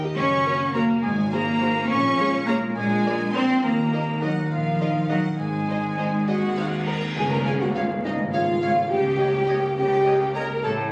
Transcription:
Already playing: harp D#3 A#3 D#4 A#4 D#5
0.03 viola section G4, violin section D#5
0.17 double bass section F#1, harp F#2, cello section C#4, french horn section F#4 A#4, oboe C#5, violin section C#6, flute C#6
0.46 harp A#3, viola section F#4 A#4, violin section C#5
0.74 cello section A#3, harp C#4 F#4, viola section F#4 A#4, oboe A#4, violin section C#5 A#5, flute A#5
1.03 double bass section G#1, harp G#2, cello section G#3, oboe G#4, french horn section C5, flute G#5, violin section G#5
1.31 cello section A#3, harp A#3, viola section F#4 G#4, oboe A#4, violin section C5 A#5, flute A#5
1.61 harp C4 F#4, viola section F#4 G#4, violin section C5
1.89 double bass section A#1, harp A#2, cello section C#4, french horn section F4 G#4, oboe C#5, flute C#6, violin section C#6
2.19 harp G#3, viola section F4 G#4, violin section C#5
2.47 cello section A#3, harp C#4 F4, viola section F4 G#4, oboe A#4, violin section C#5 A#5, flute A#5
2.69 cello section A#3
2.75 double bass section A#1, harp A#2, cello section G#3, french horn section D4 A#4, oboe G#4, flute G#5, violin section G#5
3.05 harp A#3, viola section F4 A#4, violin section D5
3.33 cello section C4, harp D4 F4, viola section F4 A#4, oboe C5, violin section D5 C6, flute C6
3.62 double bass section D#2, harp D#3, cello section A#3, french horn section D#4, oboe A#4, violin section A#5, flute A#5
3.92 harp A#3, viola section D#4 A#4, violin section D#5
4.21 cello section F#3, viola section D#4 A#4, harp D#4, oboe F#4, violin section D#5 F#5, flute F#5
4.50 double bass section A#1, cello section F3, oboe F4, harp A#4, violin section F5, flute F5
4.80 viola section D#4 A#4, harp D#5, violin section D#5
5.09 cello section F#3, viola section D#4 A#4, oboe F#4, harp A#4, violin section D#5 F#5, flute F#5
5.39 double bass section G#1, harp G#2, cello section G#3, oboe G#4, french horn section C5, violin section G#5, flute G#5
5.68 harp D#3, viola section D#4 C5, violin section D#5
5.98 harp C4, viola section D#4 C5, violin section D#5
6.27 double bass section D#2, viola section F#4, french horn section F#4, harp G#4, violin section D#5 F#5, flute F#5
6.57 viola section D#4 C5, harp C5, violin section F5
6.86 viola section D#4 A#4 C5, harp G#4, french horn section A#4, violin section F#5 A#5, flute A#5
7.16 double bass section C#2, harp C#3, cello section C#3, french horn section G#4, viola section G#4, violin section G#5, flute G#5, tam-tam
7.31 viola section A#4, french horn section A#4, violin section A#5, flute A#5
7.45 harp C#4, viola section G#4, french horn section G#4, oboe C#5, clarinet C#5, violin section F5 G#5, flute G#5
7.61 viola section F#4, french horn section F#4, flute F#5, violin section F#5
7.74 viola section F4, french horn section F4, harp G#4, oboe C#5, clarinet C#5, violin section F5, flute F5
8.04 double bass section G#1, cello section G#2, viola section D#4, french horn section D#4, flute D#5, violin section D#5, harp F5
8.32 viola section F4, french horn section F4, harp G#4, clarinet C#5, oboe C#5, flute F5, violin section F5
8.62 harp C#4, clarinet C#5, oboe C#5, violin section F5
8.91 double bass section C#2, cello section C#3, harp C#3, viola section G4, french horn section G4, flute G5, violin section G5
9.19 harp A#3, clarinet C#5, violin section D#5, oboe D#5
9.47 harp A#4, clarinet C#5, violin section D#5, oboe D#5
9.77 double bass section C#2, cello section C#3, viola section G4, french horn section G4, harp D#5, flute G5, violin section G5
10.06 harp A#4, clarinet C#5, violin section D#5, oboe D#5
10.34 harp A#3, viola section A#4, french horn section A#4, clarinet C#5, violin section D#5 A#5, oboe D#5, flute A#5
10.63 double bass section A1, cello section A2, harp A2, viola section A4, french horn section A4, clarinet C#5, oboe G5, flute A5, violin section A5

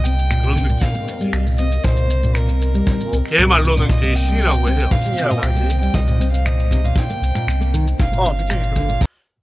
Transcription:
Already playing: sub bass C2, ambient pad C4 A#4 D#5
0.05 nylon-string guitar C4, violin G5, shaker
0.19 shaker
0.30 nylon-string guitar A#2, finger snap, shaker
0.43 shaker
0.56 nylon-string guitar C3, kick, shaker
0.69 nylon-string guitar A#2, shaker
0.81 violin F5, kick, shaker
0.94 nylon-string guitar A#3, shaker
1.08 shaker
1.20 nylon-string guitar G3, shaker
1.33 sub bass C2, finger snap, shaker
1.46 nylon-string guitar A#2, shaker
1.58 nylon-string guitar C4, violin D#5, shaker
1.72 shaker
1.84 sub bass C2, nylon-string guitar A#2, violin C5, kick, shaker
1.97 shaker
2.10 nylon-string guitar C3, shaker
2.23 nylon-string guitar A#2, shaker
2.35 violin A#4, finger snap, shaker
2.49 nylon-string guitar A#3, shaker
2.62 shaker
2.74 nylon-string guitar G3, shaker
2.87 kick, shaker
3.00 nylon-string guitar A#2, shaker
3.12 sub bass C2, nylon-string guitar C4, shaker
3.26 finger snap
3.38 sub bass C2, nylon-string guitar A#2, finger snap, shaker
3.51 shaker
3.64 nylon-string guitar C3, shaker
3.76 nylon-string guitar A#2, shaker
3.89 sub bass C2, ambient pad C5, violin D#5, kick, shaker
4.03 nylon-string guitar A#3, shaker
4.15 violin G5, shaker
4.28 nylon-string guitar G3, shaker
4.42 shaker
4.53 nylon-string guitar A#2, shaker
4.67 nylon-string guitar C4, shaker
4.80 shaker
4.91 nylon-string guitar A#2, violin F5, kick, shaker
5.05 shaker
5.17 nylon-string guitar C3, shaker
5.30 nylon-string guitar A#2, violin D#5, shaker
5.42 sub bass C2, violin G5, finger snap, shaker
5.56 nylon-string guitar A#3, shaker
5.70 shaker
5.81 nylon-string guitar G3, violin G5, shaker
5.94 sub bass C2, violin D#5, kick, shaker
6.07 nylon-string guitar A#2, shaker
6.20 nylon-string guitar C4, shaker
6.32 violin F5, shaker
6.45 nylon-string guitar A#2, violin D#5, finger snap, shaker
6.60 shaker
6.70 nylon-string guitar C3, kick, shaker
6.84 nylon-string guitar A#2, violin F5, shaker
6.96 violin G5, kick, shaker
7.10 nylon-string guitar A#3, shaker
7.21 sub bass C2, shaker
7.35 nylon-string guitar A#2, finger snap, shaker
7.47 sub bass C2, finger snap, shaker
7.60 nylon-string guitar A#3, shaker
7.74 nylon-string guitar D#3, shaker
7.88 shaker
7.98 sub bass G1, ambient pad G3 F4 A#4, violin F5, kick, shaker
8.12 nylon-string guitar A#2, shaker
8.25 nylon-string guitar D4, violin F5, shaker
8.39 shaker
8.50 nylon-string guitar A#2, finger snap, shaker
8.63 shaker
8.76 nylon-string guitar D3, kick, shaker
8.89 nylon-string guitar A#2, shaker
9.01 violin A#5, kick, shaker

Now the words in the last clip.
그런 느낌으로 어. 이제 있습니다. 뭐 걔 말로는 걔 신이라고 해요. 신이라고 교장이. 하지. 음. 어, 대충 그